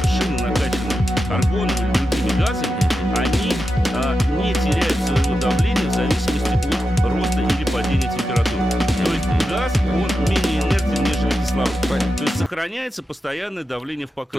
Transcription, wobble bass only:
0, 0, Header, 1, 2, 480
1, 0, Start_track
1, 0, Key_signature, 2, "minor"
1, 0, Tempo, 346821
1, 51, Time_signature, 4, 2, 24, 8
1, 17245, End_track
2, 0, Start_track
2, 0, Title_t, "Wobble bass"
2, 0, Program_c, 0, 39
2, 49, Note_on_c, 0, 35, 97
2, 512, Note_off_c, 0, 35, 0
2, 530, Note_on_c, 0, 35, 97
2, 1472, Note_off_c, 0, 35, 0
2, 1731, Note_on_c, 0, 42, 97
2, 1953, Note_off_c, 0, 42, 0
2, 1971, Note_on_c, 0, 35, 98
2, 3393, Note_off_c, 0, 35, 0
2, 4127, Note_on_c, 0, 35, 99
2, 4792, Note_off_c, 0, 35, 0
2, 4792, Note_on_c, 0, 34, 99
2, 5071, Note_off_c, 0, 34, 0
2, 5088, Note_on_c, 0, 35, 99
2, 5791, Note_off_c, 0, 35, 0
2, 5809, Note_on_c, 0, 35, 98
2, 7232, Note_off_c, 0, 35, 0
2, 7249, Note_on_c, 0, 35, 97
2, 7712, Note_off_c, 0, 35, 0
2, 7732, Note_on_c, 0, 35, 95
2, 8673, Note_off_c, 0, 35, 0
2, 8688, Note_on_c, 0, 35, 96
2, 9631, Note_off_c, 0, 35, 0
2, 9652, Note_on_c, 0, 35, 100
2, 11073, Note_off_c, 0, 35, 0
2, 11812, Note_on_c, 0, 35, 101
2, 12476, Note_off_c, 0, 35, 0
2, 12476, Note_on_c, 0, 34, 101
2, 12753, Note_off_c, 0, 34, 0
2, 12769, Note_on_c, 0, 35, 99
2, 13472, Note_off_c, 0, 35, 0
2, 13489, Note_on_c, 0, 35, 100
2, 14912, Note_off_c, 0, 35, 0
2, 14929, Note_on_c, 0, 36, 100
2, 15392, Note_off_c, 0, 36, 0
2, 15407, Note_on_c, 0, 35, 99
2, 15871, Note_off_c, 0, 35, 0
2, 15885, Note_on_c, 0, 35, 97
2, 16830, Note_off_c, 0, 35, 0
2, 17086, Note_on_c, 0, 42, 103
2, 17245, Note_off_c, 0, 42, 0
2, 17245, End_track
0, 0, End_of_file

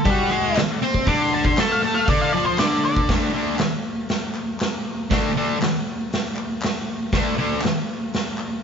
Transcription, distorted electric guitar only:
0, 0, Header, 1, 3, 480
1, 0, Start_track
1, 0, Tempo, 504626
1, 1012, Time_signature, 4, 2, 24, 8
1, 8214, End_track
2, 0, Start_track
2, 0, Title_t, "Distorted electric guitar"
2, 0, Program_c, 0, 30
2, 47, Note_on_c, 0, 55, 117
2, 51, Note_on_c, 0, 67, 110
2, 282, Note_off_c, 0, 55, 0
2, 284, Note_off_c, 0, 67, 0
2, 298, Note_on_c, 0, 56, 97
2, 311, Note_on_c, 0, 68, 111
2, 528, Note_off_c, 0, 56, 0
2, 534, Note_off_c, 0, 68, 0
2, 778, Note_on_c, 0, 60, 98
2, 794, Note_on_c, 0, 72, 108
2, 1008, Note_off_c, 0, 60, 0
2, 1013, Note_on_c, 0, 50, 106
2, 1016, Note_off_c, 0, 72, 0
2, 1027, Note_on_c, 0, 62, 122
2, 1486, Note_off_c, 0, 50, 0
2, 1493, Note_off_c, 0, 62, 0
2, 1504, Note_on_c, 0, 57, 97
2, 1521, Note_on_c, 0, 69, 111
2, 1731, Note_off_c, 0, 57, 0
2, 1740, Note_off_c, 0, 69, 0
2, 1751, Note_on_c, 0, 57, 93
2, 1763, Note_on_c, 0, 69, 96
2, 1975, Note_off_c, 0, 57, 0
2, 1981, Note_off_c, 0, 69, 0
2, 1988, Note_on_c, 0, 50, 111
2, 1997, Note_on_c, 0, 62, 122
2, 2214, Note_off_c, 0, 50, 0
2, 2218, Note_off_c, 0, 62, 0
2, 2230, Note_on_c, 0, 53, 100
2, 2249, Note_on_c, 0, 65, 118
2, 2454, Note_off_c, 0, 53, 0
2, 2462, Note_on_c, 0, 50, 96
2, 2464, Note_off_c, 0, 65, 0
2, 2475, Note_on_c, 0, 62, 96
2, 2931, Note_off_c, 0, 50, 0
2, 2937, Note_off_c, 0, 62, 0
2, 2944, Note_on_c, 0, 50, 92
2, 2953, Note_on_c, 0, 57, 93
2, 2970, Note_on_c, 0, 62, 95
2, 3131, Note_off_c, 0, 50, 0
2, 3136, Note_off_c, 0, 57, 0
2, 3144, Note_off_c, 0, 62, 0
2, 3173, Note_on_c, 0, 50, 91
2, 3183, Note_on_c, 0, 57, 101
2, 3192, Note_on_c, 0, 62, 102
2, 3366, Note_off_c, 0, 50, 0
2, 3370, Note_off_c, 0, 57, 0
2, 3375, Note_off_c, 0, 62, 0
2, 4855, Note_on_c, 0, 50, 90
2, 4862, Note_on_c, 0, 57, 95
2, 4866, Note_on_c, 0, 62, 103
2, 5047, Note_off_c, 0, 50, 0
2, 5051, Note_off_c, 0, 57, 0
2, 5053, Note_off_c, 0, 62, 0
2, 5105, Note_on_c, 0, 50, 93
2, 5106, Note_on_c, 0, 57, 109
2, 5117, Note_on_c, 0, 62, 97
2, 5292, Note_off_c, 0, 50, 0
2, 5293, Note_off_c, 0, 57, 0
2, 5298, Note_off_c, 0, 62, 0
2, 6786, Note_on_c, 0, 50, 91
2, 6796, Note_on_c, 0, 57, 100
2, 6806, Note_on_c, 0, 62, 99
2, 6972, Note_off_c, 0, 50, 0
2, 6977, Note_off_c, 0, 57, 0
2, 6982, Note_off_c, 0, 62, 0
2, 7022, Note_on_c, 0, 50, 98
2, 7041, Note_on_c, 0, 57, 93
2, 7044, Note_on_c, 0, 62, 97
2, 7210, Note_off_c, 0, 50, 0
2, 7220, Note_off_c, 0, 57, 0
2, 7221, Note_off_c, 0, 62, 0
2, 8214, End_track
3, 0, Start_track
3, 0, Title_t, "Muted distorted electric guitar strokes"
3, 553, Note_on_c, 9, 29, 59
3, 648, Note_off_c, 9, 29, 0
3, 8214, End_track
0, 0, End_of_file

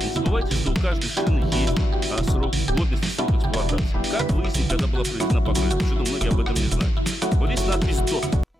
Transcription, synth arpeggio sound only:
0, 0, Header, 1, 2, 480
1, 0, Start_track
1, 0, Tempo, 504202
1, 247, Time_signature, 4, 2, 24, 8
1, 8030, End_track
2, 0, Start_track
2, 0, Title_t, "Synth arpeggio sound"
2, 0, Program_c, 0, 84
2, 152, Note_on_c, 0, 64, 97
2, 188, Note_off_c, 0, 64, 0
2, 392, Note_on_c, 0, 67, 104
2, 446, Note_off_c, 0, 67, 0
2, 632, Note_on_c, 0, 64, 76
2, 668, Note_off_c, 0, 64, 0
2, 872, Note_on_c, 0, 64, 95
2, 908, Note_off_c, 0, 64, 0
2, 1112, Note_on_c, 0, 67, 103
2, 1166, Note_off_c, 0, 67, 0
2, 1352, Note_on_c, 0, 64, 75
2, 1388, Note_off_c, 0, 64, 0
2, 1592, Note_on_c, 0, 64, 99
2, 1628, Note_off_c, 0, 64, 0
2, 1832, Note_on_c, 0, 67, 100
2, 1886, Note_off_c, 0, 67, 0
2, 2072, Note_on_c, 0, 64, 76
2, 2108, Note_off_c, 0, 64, 0
2, 2312, Note_on_c, 0, 64, 106
2, 2348, Note_off_c, 0, 64, 0
2, 2551, Note_on_c, 0, 67, 103
2, 2605, Note_off_c, 0, 67, 0
2, 2792, Note_on_c, 0, 64, 73
2, 2828, Note_off_c, 0, 64, 0
2, 3032, Note_on_c, 0, 64, 102
2, 3068, Note_off_c, 0, 64, 0
2, 3272, Note_on_c, 0, 67, 99
2, 3326, Note_off_c, 0, 67, 0
2, 3366, Note_on_c, 0, 52, 103
2, 3399, Note_off_c, 0, 52, 0
2, 3512, Note_on_c, 0, 62, 101
2, 3566, Note_off_c, 0, 62, 0
2, 3752, Note_on_c, 0, 71, 75
2, 3773, Note_off_c, 0, 71, 0
2, 3992, Note_on_c, 0, 71, 97
2, 4028, Note_off_c, 0, 71, 0
2, 4232, Note_on_c, 0, 64, 78
2, 4268, Note_off_c, 0, 64, 0
2, 4472, Note_on_c, 0, 64, 101
2, 4508, Note_off_c, 0, 64, 0
2, 4712, Note_on_c, 0, 66, 96
2, 4766, Note_off_c, 0, 66, 0
2, 4952, Note_on_c, 0, 64, 76
2, 4988, Note_off_c, 0, 64, 0
2, 5192, Note_on_c, 0, 64, 97
2, 5228, Note_off_c, 0, 64, 0
2, 5432, Note_on_c, 0, 66, 100
2, 5486, Note_off_c, 0, 66, 0
2, 5672, Note_on_c, 0, 64, 76
2, 5708, Note_off_c, 0, 64, 0
2, 5912, Note_on_c, 0, 64, 97
2, 5948, Note_off_c, 0, 64, 0
2, 6152, Note_on_c, 0, 66, 103
2, 6206, Note_off_c, 0, 66, 0
2, 6392, Note_on_c, 0, 64, 74
2, 6428, Note_off_c, 0, 64, 0
2, 6632, Note_on_c, 0, 64, 100
2, 6668, Note_off_c, 0, 64, 0
2, 6872, Note_on_c, 0, 66, 99
2, 6926, Note_off_c, 0, 66, 0
2, 7112, Note_on_c, 0, 64, 77
2, 7148, Note_off_c, 0, 64, 0
2, 7352, Note_on_c, 0, 64, 101
2, 7388, Note_off_c, 0, 64, 0
2, 7592, Note_on_c, 0, 66, 102
2, 7646, Note_off_c, 0, 66, 0
2, 7832, Note_on_c, 0, 64, 76
2, 7868, Note_off_c, 0, 64, 0
2, 8030, End_track
0, 0, End_of_file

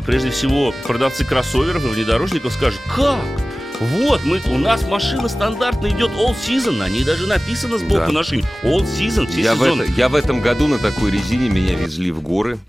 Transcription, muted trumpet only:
0, 0, Header, 1, 2, 480
1, 0, Start_track
1, 0, Tempo, 722892
1, 79, Time_signature, 4, 2, 24, 8
1, 7874, End_track
2, 0, Start_track
2, 0, Title_t, "Muted trumpet"
2, 0, Program_c, 0, 59
2, 93, Note_on_c, 0, 67, 87
2, 334, Note_on_c, 0, 68, 70
2, 343, Note_off_c, 0, 67, 0
2, 455, Note_off_c, 0, 68, 0
2, 462, Note_on_c, 0, 70, 79
2, 559, Note_off_c, 0, 70, 0
2, 568, Note_on_c, 0, 72, 91
2, 1040, Note_on_c, 0, 74, 103
2, 1050, Note_off_c, 0, 72, 0
2, 1519, Note_off_c, 0, 74, 0
2, 1527, Note_on_c, 0, 72, 87
2, 2003, Note_on_c, 0, 69, 88
2, 2013, Note_off_c, 0, 72, 0
2, 2237, Note_off_c, 0, 69, 0
2, 2241, Note_on_c, 0, 67, 66
2, 2375, Note_on_c, 0, 70, 91
2, 2385, Note_off_c, 0, 67, 0
2, 3683, Note_off_c, 0, 70, 0
2, 3918, Note_on_c, 0, 67, 83
2, 4141, Note_off_c, 0, 67, 0
2, 4159, Note_on_c, 0, 68, 77
2, 4289, Note_on_c, 0, 70, 88
2, 4299, Note_off_c, 0, 68, 0
2, 4402, Note_on_c, 0, 72, 107
2, 4412, Note_off_c, 0, 70, 0
2, 4885, Note_on_c, 0, 70, 87
2, 4895, Note_off_c, 0, 72, 0
2, 5362, Note_off_c, 0, 70, 0
2, 5601, Note_on_c, 0, 68, 75
2, 5797, Note_off_c, 0, 68, 0
2, 5797, Note_on_c, 0, 68, 60
2, 5846, Note_on_c, 0, 69, 93
2, 5856, Note_off_c, 0, 68, 0
2, 6802, Note_off_c, 0, 69, 0
2, 6806, Note_on_c, 0, 71, 94
2, 7496, Note_off_c, 0, 71, 0
2, 7536, Note_on_c, 0, 67, 76
2, 7648, Note_off_c, 0, 67, 0
2, 7664, Note_on_c, 0, 68, 73
2, 7779, Note_on_c, 0, 70, 94
2, 7789, Note_off_c, 0, 68, 0
2, 7874, Note_off_c, 0, 70, 0
2, 7874, End_track
0, 0, End_of_file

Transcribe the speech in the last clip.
Прежде всего, продавцы кроссоверов и внедорожников скажут, как? Вот, мы, у нас машина стандартно идет all season, на ней даже написано сбоку да. на шине. All season, все я сезоны. В это, я в этом году на такой резине меня везли в горы.